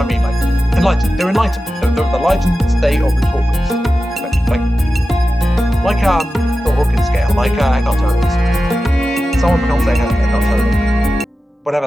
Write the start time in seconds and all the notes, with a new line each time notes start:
Already playing: G#5
0.10 A#1 F4, kick, shaker
0.41 C#4, shaker
0.59 shaker
0.72 A#3, kick, shaker
1.04 F1 D#4, udu, shaker
1.21 claves, shaker
1.35 F4, kick, cross-stick, shaker
1.53 shaker
1.66 F3, shaker
1.83 C#2 A#3, shaker
1.97 F4, kick, shaker
2.29 F1 C#4, udu, shaker
2.46 shaker
2.60 A#1 A#3, kick, shaker
2.91 D#4, shaker
3.09 shaker
3.22 F4, kick, shaker
3.53 F1 F3, shaker
3.70 A#3, shaker
3.84 C#2 F4, kick, cross-stick, shaker
4.03 shaker
4.16 C#4, claves, shaker
4.32 A#1, udu, claves, shaker
4.47 A#3, kick, shaker
4.78 D#4, udu, shaker
4.95 udu, claves, shaker
5.09 A#1 F4, kick, shaker
5.28 shaker
5.41 F3, shaker
5.57 A#3, shaker
5.72 F4, kick, shaker
5.90 shaker
6.03 F1 C#4, udu, shaker
6.20 claves, shaker
6.35 A#3, kick, cross-stick, shaker
6.53 shaker
6.66 A#1 F3, shaker
6.84 shaker
6.97 F4, kick, shaker
7.14 udu, shaker
7.28 G#3, udu, shaker
7.45 G#3, shaker
7.59 A#1 A#3 F4 A#4 F5 G#5 C#6, kick, shaker
7.91 D#4, shaker
8.09 shaker
8.22 F3 F4, kick, shaker
8.54 F1 F3, shaker
8.70 A#3, shaker
8.85 C#2 C#4 F4, kick, cross-stick, shaker
9.03 shaker
9.16 C#4, claves, shaker
9.33 A#1 C4, udu, claves, shaker
9.48 A#3, kick, shaker
9.79 A#3 D#4, udu, shaker
9.95 udu, claves, shaker
10.10 A#1 G#3 F4, kick, shaker
10.41 F3, shaker
10.57 A#3, shaker
10.72 F4, kick, shaker
11.04 F1 C#4, udu, shaker
11.20 claves